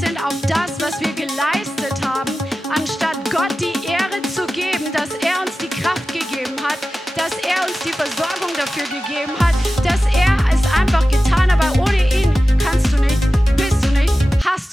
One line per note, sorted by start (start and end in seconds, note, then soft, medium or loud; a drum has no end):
0.06 0.12 C#4 loud
0.06 kick loud
0.06 snare medium
0.06 closed hi-hat medium
0.19 0.24 G#4 medium
0.19 closed hi-hat soft
0.30 0.37 C#4 loud
0.30 open hi-hat loud
0.43 0.49 C#4 loud
0.43 closed hi-hat soft
0.43 mid tom medium
0.55 0.61 G#4 medium
0.55 kick loud
0.55 snare medium
0.55 closed hi-hat medium
0.68 0.73 C#4 loud
0.68 closed hi-hat soft
0.80 0.89 E4 loud
0.80 open hi-hat loud
0.92 0.98 G#5 medium
0.92 closed hi-hat soft
1.04 1.10 C#5 medium
1.04 kick loud
1.04 snare medium
1.04 closed hi-hat medium
1.17 1.23 E4 medium
1.17 closed hi-hat soft
1.29 1.35 C#6 medium
1.29 open hi-hat loud
1.42 1.50 E5 loud
1.42 closed hi-hat soft
1.53 1.60 C#4 loud
1.53 kick loud
1.53 snare medium
1.53 closed hi-hat medium
1.66 1.72 C#4 loud
1.66 closed hi-hat soft
1.78 1.84 A4 medium
1.78 snare medium
1.78 open hi-hat loud
1.91 1.96 C#4 loud
1.91 closed hi-hat soft
1.91 mid tom medium
2.02 2.09 C#4 loud
2.02 kick loud
2.02 snare medium
2.02 closed hi-hat medium
2.15 2.21 A4 medium
2.15 closed hi-hat soft
2.27 2.33 C#4 loud
2.27 snare medium
2.27 open hi-hat loud
2.40 2.46 C#4 loud
2.40 closed hi-hat soft
2.40 mid tom medium
2.52 2.58 A4 medium
2.52 kick loud
2.52 snare medium
2.52 closed hi-hat medium
2.64 2.70 C#4 loud
2.64 closed hi-hat soft
2.76 2.82 C#4 loud
2.76 snare medium
2.76 mid tom medium
2.76 open hi-hat loud
2.89 2.95 A4 medium
2.89 closed hi-hat soft
3.01 3.07 C#4 loud
3.01 kick loud
3.01 snare medium
3.01 closed hi-hat medium
3.14 3.19 C#4 loud
3.14 closed hi-hat soft
3.25 3.32 A4 medium
3.25 snare medium
3.25 open hi-hat loud
3.38 3.44 C#4 loud
3.38 closed hi-hat soft
3.50 3.56 C#4 loud
3.50 kick loud
3.50 snare medium
3.50 closed hi-hat medium
3.63 3.68 A4 medium
3.63 closed hi-hat soft
3.75 3.81 C#4 loud
3.75 snare medium
3.75 open hi-hat loud
3.87 3.93 C#4 loud
3.87 closed hi-hat soft
3.87 mid tom medium
3.99 4.05 A4 medium
3.99 kick loud
3.99 snare medium
3.99 closed hi-hat medium
4.12 4.18 C#4 loud
4.12 closed hi-hat soft
4.24 4.30 C#4 loud
4.24 snare medium
4.24 open hi-hat loud
4.37 4.42 A4 medium
4.37 closed hi-hat soft
4.37 mid tom medium
4.48 4.55 C#4 loud
4.48 kick loud
4.48 snare medium
4.48 closed hi-hat medium
4.61 4.67 C#4 loud
4.61 closed hi-hat soft
4.73 4.79 A4 medium
4.73 snare medium
4.73 open hi-hat loud
4.86 4.91 C#4 loud
4.86 closed hi-hat soft
4.98 5.04 C#4 loud
4.98 kick loud
4.98 snare medium
4.98 closed hi-hat medium
5.10 5.16 A4 medium
5.10 closed hi-hat soft
5.22 5.28 C#4 loud
5.22 snare medium
5.22 open hi-hat loud
5.35 5.41 C#4 loud
5.35 closed hi-hat soft
5.47 5.53 A4 medium
5.47 kick loud
5.47 snare medium
5.47 closed hi-hat medium
5.60 5.65 C#4 loud
5.60 snare medium
5.60 closed hi-hat soft
5.71 5.78 C#4 loud
5.71 snare medium
5.71 open hi-hat loud
5.84 5.90 A4 medium
5.84 snare medium
5.84 closed hi-hat soft
5.84 mid tom medium
5.96 6.02 C#4 loud
5.96 kick loud
5.96 snare medium
5.96 closed hi-hat medium
6.09 6.14 C#4 loud
6.09 snare medium
6.09 closed hi-hat soft
6.21 6.27 A4 medium
6.21 snare loud
6.21 open hi-hat loud
6.33 6.39 C#4 loud
6.33 snare medium
6.33 closed hi-hat soft
6.33 mid tom loud
6.45 6.51 C#4 loud
6.45 kick loud
6.45 snare medium
6.45 closed hi-hat medium
6.58 6.64 A4 medium
6.58 snare medium
6.58 closed hi-hat soft
6.70 6.76 C#4 loud
6.70 snare loud
6.70 mid tom medium
6.70 open hi-hat loud
6.82 6.88 C#4 loud
6.82 snare medium
6.82 closed hi-hat soft
6.94 7.00 A4 medium
6.94 kick loud
6.94 snare loud
6.94 closed hi-hat medium
7.07 7.13 C#4 loud
7.07 snare medium
7.07 closed hi-hat soft
7.19 7.25 C#4 loud
7.19 snare loud
7.19 open hi-hat loud
7.32 7.37 A4 medium
7.32 snare medium
7.32 closed hi-hat soft
7.43 7.50 C#4 loud
7.43 kick loud
7.43 snare loud
7.43 closed hi-hat medium
7.50 snare medium
7.56 7.62 C#4 loud
7.56 snare medium
7.56 closed hi-hat soft
7.62 snare medium
7.68 7.74 A4 medium
7.68 snare loud
7.68 open hi-hat loud
7.74 snare medium
7.81 7.87 C#4 loud
7.81 snare medium
7.81 closed hi-hat soft
7.81 mid tom medium
7.87 snare loud
7.93 7.99 C#4 loud
7.93 kick loud
7.93 snare loud
7.93 closed hi-hat medium
7.99 snare loud
8.05 8.11 A4 medium
8.05 snare medium
8.05 closed hi-hat soft
8.11 snare medium
8.17 8.23 C#4 loud
8.17 snare loud
8.17 open hi-hat loud
8.24 snare medium
8.30 8.36 C#4 loud
8.30 snare medium
8.30 closed hi-hat soft
8.30 mid tom medium
8.36 snare medium
8.42 8.48 A4 medium
8.42 kick loud
8.42 snare loud
8.42 closed hi-hat medium
8.48 snare medium
8.55 8.60 C#4 loud
8.55 snare medium
8.55 open hi-hat medium
8.61 snare medium
8.67 8.73 C#4 medium
8.67 snare loud
8.67 open hi-hat loud
8.73 snare loud
8.79 8.85 F#4 medium
8.79 snare medium
8.79 closed hi-hat soft
8.85 snare medium
8.91 8.97 F#5 medium
9.04 9.10 A5 medium
9.16 9.25 C#4 medium
9.29 9.37 C#4 medium
9.40 9.46 C4 loud
9.40 kick loud
9.40 closed hi-hat medium
9.40 crash loud
9.53 9.61 G#1 medium
9.53 9.59 C4 loud
9.53 closed hi-hat soft
9.65 9.71 G#4 medium
9.65 open hi-hat loud
9.78 9.86 G#1 medium
9.78 9.83 C4 loud
9.78 closed hi-hat soft
9.78 mid tom medium
9.89 9.96 C4 loud
9.89 kick loud
9.89 snare loud
9.89 closed hi-hat medium
10.02 10.08 G#4 medium
10.02 closed hi-hat soft
10.14 10.23 G#1 medium
10.14 10.20 C4 loud
10.14 open hi-hat loud
10.27 10.35 G#1 medium
10.27 10.32 C4 loud
10.27 closed hi-hat soft
10.27 mid tom medium
10.39 10.45 G#4 medium
10.39 kick loud
10.39 closed hi-hat medium
10.51 10.60 G#1 medium
10.51 10.57 C4 loud
10.51 closed hi-hat soft
10.63 10.69 C4 loud
10.63 mid tom medium
10.63 open hi-hat loud
10.76 10.84 G#1 medium
10.76 10.82 G#4 medium
10.76 closed hi-hat soft
10.88 10.94 C4 loud
10.88 kick loud
10.88 snare loud
10.88 closed hi-hat medium
11.01 11.06 C4 loud
11.01 closed hi-hat soft
11.12 11.21 G#1 loud
11.12 11.19 G#4 medium
11.12 open hi-hat loud
11.25 11.33 G#1 medium
11.25 11.31 C4 loud
11.25 closed hi-hat soft
11.37 11.43 C4 loud
11.37 kick loud
11.37 closed hi-hat medium
11.50 11.58 G#1 medium
11.50 11.55 G#4 medium
11.50 closed hi-hat soft
11.62 11.68 C4 loud
11.62 open hi-hat loud
11.74 11.83 G#1 medium
11.74 11.80 C4 loud
11.74 closed hi-hat soft
11.74 mid tom medium
11.86 11.92 G#4 medium
11.86 kick loud
11.86 snare loud
11.86 closed hi-hat medium
11.99 12.05 C4 loud
11.99 closed hi-hat soft
12.11 12.20 G#1 medium
12.11 12.17 C4 loud
12.11 open hi-hat loud
12.23 12.32 G#1 medium
12.23 12.29 G#4 medium
12.23 closed hi-hat soft
12.23 mid tom medium
12.35 12.42 C4 loud
12.35 kick loud
12.35 closed hi-hat medium
12.48 12.56 G#1 medium
12.48 12.54 C4 loud
12.48 closed hi-hat soft
12.60 12.66 G#4 medium
12.60 open hi-hat loud
12.73 12.81 G#1 medium
12.73 12.78 C4 loud
12.73 closed hi-hat soft
12.85 12.91 C4 loud
12.85 kick loud
12.85 snare loud
12.85 closed hi-hat medium
12.97 13.03 G#4 medium
12.97 closed hi-hat soft
13.09 13.18 G#1 loud
13.09 13.15 C4 loud
13.09 open hi-hat loud
13.22 13.30 G#1 medium
13.22 13.28 C4 loud
13.22 closed hi-hat soft
13.34 13.40 G#4 medium
13.34 kick loud
13.34 closed hi-hat medium
13.46 13.55 C#2 medium
13.46 13.52 C#4 loud
13.46 closed hi-hat soft
13.58 13.65 C#4 loud
13.58 open hi-hat loud
13.71 13.79 C#2 medium
13.71 13.77 G#4 medium
13.71 closed hi-hat soft
13.71 mid tom medium
13.83 13.89 C#4 loud
13.83 kick loud
13.83 snare loud
13.83 closed hi-hat medium
13.96 14.01 C#4 loud
13.96 closed hi-hat soft
14.07 14.16 C#2 medium
14.07 14.14 G#4 medium
14.07 open hi-hat loud
14.20 14.28 C#2 medium
14.20 14.26 C#4 loud
14.20 closed hi-hat soft
14.20 mid tom medium
14.32 14.38 C#4 loud
14.32 kick loud
14.32 closed hi-hat medium